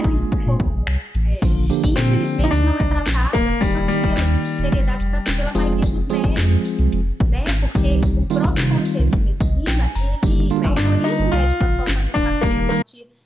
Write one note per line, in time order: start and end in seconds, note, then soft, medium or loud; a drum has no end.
0.00 0.66 G#3 medium
0.00 0.66 A#3 medium
0.00 0.66 D4 medium
0.00 0.67 F4 medium
0.00 1.10 G#4 loud
0.04 0.23 A#1 loud
0.04 kick medium
0.04 closed hi-hat medium
0.32 kick loud
0.32 closed hi-hat medium
0.46 0.55 A#2 medium
0.60 0.69 D2 medium
0.60 kick medium
0.60 closed hi-hat medium
0.73 0.83 A#1 medium
0.87 0.97 C2 medium
0.87 finger snap loud
0.87 closed hi-hat medium
1.15 1.34 A1 medium
1.15 closed hi-hat medium
1.42 1.71 A#1 loud
1.42 1.64 D3 medium
1.42 1.64 F3 medium
1.42 1.65 A#3 medium
1.42 1.65 D4 medium
1.42 1.65 F4 loud
1.42 kick loud
1.42 closed hi-hat medium
1.42 crash loud
1.42 tambourine medium
1.69 2.59 D3 loud
1.69 2.59 F3 medium
1.69 2.59 A#3 medium
1.69 2.59 D4 medium
1.69 2.59 G4 loud
1.69 closed hi-hat medium
1.69 tambourine medium
1.83 1.93 A#1 medium
1.83 kick medium
1.83 closed hi-hat medium
1.96 2.16 A#2 loud
1.96 2.46 C4 medium
1.96 snare loud
1.96 clap loud
1.96 closed hi-hat loud
1.96 tambourine medium
2.25 closed hi-hat medium
2.25 tambourine soft
2.38 2.48 A#1 medium
2.38 closed hi-hat medium
2.44 2.51 D#4 medium
2.51 2.71 D2 loud
2.51 3.03 D4 loud
2.51 closed hi-hat loud
2.51 tambourine soft
2.80 2.99 C2 medium
2.80 kick loud
2.80 closed hi-hat medium
3.06 3.26 A#1 loud
3.06 snare medium
3.06 clap loud
3.06 closed hi-hat medium
3.06 tambourine loud
3.33 3.54 D1 medium
3.33 3.60 A#3 loud
3.33 kick loud
3.33 closed hi-hat medium
3.33 tambourine medium
3.61 3.91 D#1 loud
3.61 3.85 D#3 medium
3.61 3.87 G3 loud
3.61 3.85 G3 medium
3.61 3.85 A#3 medium
3.61 3.85 D#4 medium
3.61 3.85 G4 medium
3.61 kick loud
3.61 closed hi-hat medium
3.61 tambourine medium
3.88 4.79 D#3 medium
3.88 5.50 G3 loud
3.88 4.79 G3 medium
3.88 4.79 A#3 medium
3.88 4.79 D#4 medium
3.88 4.79 G4 medium
3.88 closed hi-hat medium
3.88 tambourine medium
4.03 4.13 D#1 medium
4.03 kick medium
4.03 closed hi-hat medium
4.17 4.36 D#2 loud
4.17 snare loud
4.17 clap loud
4.17 closed hi-hat loud
4.17 tambourine medium
4.45 closed hi-hat medium
4.45 tambourine soft
4.58 4.68 D#1 medium
4.58 closed hi-hat medium
4.72 4.91 G1 loud
4.72 kick loud
4.72 closed hi-hat loud
5.00 5.19 F1 loud
5.00 closed hi-hat medium
5.26 5.46 D#1 medium
5.26 snare medium
5.26 clap loud
5.26 closed hi-hat medium
5.26 tambourine loud
5.55 6.02 F1 loud
5.55 6.00 F3 loud
5.55 6.00 G#3 medium
5.55 6.00 C4 medium
5.55 6.00 F4 medium
5.55 6.00 G#4 loud
5.55 closed hi-hat medium
5.55 tambourine medium
5.82 kick loud
5.82 closed hi-hat loud
5.82 tambourine medium
6.10 6.99 F3 loud
6.10 6.99 G#3 medium
6.10 6.99 C4 medium
6.10 6.99 F4 medium
6.10 6.99 G#4 loud
6.10 closed hi-hat medium
6.10 tambourine medium
6.24 6.33 F1 medium
6.24 kick loud
6.24 closed hi-hat medium
6.37 6.56 F2 loud
6.37 snare loud
6.37 clap loud
6.37 closed hi-hat loud
6.37 tambourine medium
6.65 closed hi-hat medium
6.65 tambourine soft
6.79 6.88 C2 medium
6.79 closed hi-hat medium
6.92 7.12 F1 loud
6.92 closed hi-hat loud
7.20 7.39 A#1 medium
7.20 kick loud
7.20 closed hi-hat medium
7.47 7.67 G#1 medium
7.47 snare medium
7.47 clap loud
7.47 closed hi-hat loud
7.47 tambourine loud
7.75 8.23 C2 loud
7.75 8.20 D#3 medium
7.75 8.20 G3 medium
7.75 8.20 C4 medium
7.75 8.20 D#4 medium
7.75 8.20 G4 loud
7.75 kick loud
7.75 closed hi-hat medium
7.75 tambourine soft
8.03 kick loud
8.03 closed hi-hat medium
8.03 tambourine medium
8.30 9.19 D#3 loud
8.30 9.20 G3 medium
8.30 9.20 C4 medium
8.30 9.20 D#4 medium
8.30 9.20 F4 loud
8.30 closed hi-hat medium
8.30 tambourine soft
8.44 8.54 C2 medium
8.44 kick loud
8.44 closed hi-hat medium
8.57 8.77 C3 loud
8.57 snare loud
8.57 clap loud
8.57 closed hi-hat loud
8.57 tambourine medium
8.85 closed hi-hat medium
8.85 tambourine soft
8.99 9.09 C2 medium
9.13 9.32 G1 loud
9.13 kick loud
9.13 closed hi-hat loud
9.40 9.59 C2 medium
9.40 9.66 D#5 medium
9.40 kick loud
9.40 closed hi-hat medium
9.40 tambourine soft
9.67 9.87 A#1 medium
9.67 9.81 G5 medium
9.67 snare medium
9.67 clap loud
9.67 closed hi-hat medium
9.67 tambourine loud
9.82 9.94 G#5 medium
9.95 10.14 F#1 medium
9.95 10.21 A#5 medium
9.95 open hi-hat medium
9.95 tambourine medium
10.23 10.51 G1 loud
10.23 10.45 D3 medium
10.23 10.45 G3 medium
10.23 10.45 A#3 medium
10.23 10.45 D4 medium
10.23 10.45 G4 loud
10.23 kick loud
10.23 closed hi-hat medium
10.23 tambourine medium
10.50 11.40 D3 medium
10.50 11.40 G3 medium
10.50 11.40 A#3 medium
10.50 11.40 D4 medium
10.50 11.40 F4 loud
10.50 closed hi-hat medium
10.50 tambourine medium
10.64 10.74 G1 medium
10.64 kick loud
10.64 closed hi-hat medium
10.77 10.97 G2 loud
10.77 11.06 D4 medium
10.77 snare medium
10.77 clap loud
10.77 closed hi-hat loud
10.77 tambourine medium
11.04 11.33 D#4 loud
11.04 closed hi-hat medium
11.04 tambourine soft
11.19 11.29 G1 medium
11.19 closed hi-hat medium
11.32 11.52 C2 loud
11.32 11.83 F4 loud
11.32 closed hi-hat loud
11.60 11.80 A#1 medium
11.60 kick loud
11.60 closed hi-hat medium
11.87 12.07 G1 medium
11.87 snare medium
11.87 clap loud
11.87 closed hi-hat medium
11.87 tambourine loud
12.14 12.34 D1 medium
12.14 12.43 D4 loud
12.14 kick loud
12.14 closed hi-hat medium
12.14 tambourine medium
12.41 12.72 D#1 loud
12.41 12.65 D#3 medium
12.41 12.65 G3 medium
12.41 12.68 A#3 loud
12.41 12.65 A#3 medium
12.41 12.66 D#4 medium
12.41 12.66 G4 medium
12.41 kick loud
12.41 closed hi-hat loud
12.41 tambourine medium
12.69 12.82 D#3 medium
12.69 12.82 G3 medium
12.69 12.82 A#3 loud
12.69 12.82 A#3 medium
12.69 12.82 D#4 medium
12.69 12.82 A#4 medium
12.69 closed hi-hat medium
12.69 tambourine medium